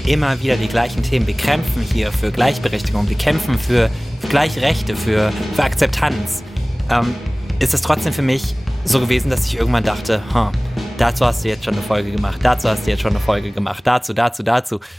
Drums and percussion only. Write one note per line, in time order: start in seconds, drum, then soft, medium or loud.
0.05 kick loud
0.05 hi-hat pedal medium
0.05 open hi-hat medium
0.28 hi-hat pedal medium
0.28 open hi-hat medium
0.51 snare loud
0.51 hi-hat pedal medium
0.51 open hi-hat medium
0.74 hi-hat pedal medium
0.74 open hi-hat medium
0.98 kick loud
0.98 hi-hat pedal medium
0.98 open hi-hat loud
1.21 kick loud
1.21 snare soft
1.21 hi-hat pedal medium
1.21 open hi-hat medium
1.44 snare loud
1.44 hi-hat pedal medium
1.44 open hi-hat loud
1.68 kick medium
1.68 hi-hat pedal medium
1.68 open hi-hat medium
1.91 kick loud
1.91 hi-hat pedal medium
1.91 open hi-hat medium
2.14 kick loud
2.14 hi-hat pedal medium
2.14 open hi-hat medium
2.38 snare loud
2.38 hi-hat pedal medium
2.38 open hi-hat medium
2.61 hi-hat pedal medium
2.61 open hi-hat medium
2.84 kick loud
2.84 hi-hat pedal medium
2.84 open hi-hat loud
3.07 kick medium
3.07 snare soft
3.07 hi-hat pedal medium
3.07 open hi-hat medium
3.30 snare loud
3.30 hi-hat pedal medium
3.30 open hi-hat loud
3.54 kick loud
3.54 hi-hat pedal medium
3.54 open hi-hat medium
3.77 kick loud
3.77 hi-hat pedal medium
3.77 open hi-hat medium
4.01 hi-hat pedal medium
4.01 open hi-hat medium
4.24 snare loud
4.24 hi-hat pedal medium
4.24 open hi-hat medium
4.48 hi-hat pedal medium
4.48 open hi-hat medium
4.71 kick loud
4.71 snare medium
4.94 snare medium
5.17 snare medium
5.29 snare medium
5.41 snare loud
5.51 snare loud
5.63 kick loud
5.63 closed hi-hat medium
5.87 kick medium
5.87 closed hi-hat medium
6.10 snare loud
6.10 closed hi-hat medium
6.33 closed hi-hat medium
6.57 kick medium
6.57 closed hi-hat medium
6.79 kick medium
6.79 closed hi-hat medium
7.02 snare loud
7.02 closed hi-hat medium
7.26 kick medium
7.26 open hi-hat medium
7.50 kick loud
7.50 closed hi-hat medium
7.73 closed hi-hat medium
7.97 snare loud
7.97 closed hi-hat medium
8.21 closed hi-hat medium
8.44 kick loud
8.44 closed hi-hat medium
8.67 kick medium
8.67 snare soft
8.67 closed hi-hat medium
8.90 snare loud
8.90 closed hi-hat medium
9.14 kick medium
9.14 open hi-hat medium
9.37 kick loud
9.37 closed hi-hat medium
9.61 kick medium
9.61 closed hi-hat medium
9.84 snare loud
9.84 closed hi-hat medium
10.08 closed hi-hat medium
10.31 kick medium
10.31 closed hi-hat medium
10.54 kick medium
10.54 snare soft
10.54 closed hi-hat medium
10.77 snare loud
10.77 closed hi-hat medium
11.00 kick medium
11.00 open hi-hat medium
11.24 kick loud
11.24 closed hi-hat medium
11.48 closed hi-hat medium
11.72 snare loud
11.72 closed hi-hat medium
11.95 closed hi-hat medium
12.18 kick loud
12.18 closed hi-hat medium
12.41 kick medium
12.41 snare soft
12.41 closed hi-hat medium
12.64 snare loud
12.64 closed hi-hat loud
12.88 kick medium
12.88 open hi-hat medium
13.11 kick loud
13.11 crash medium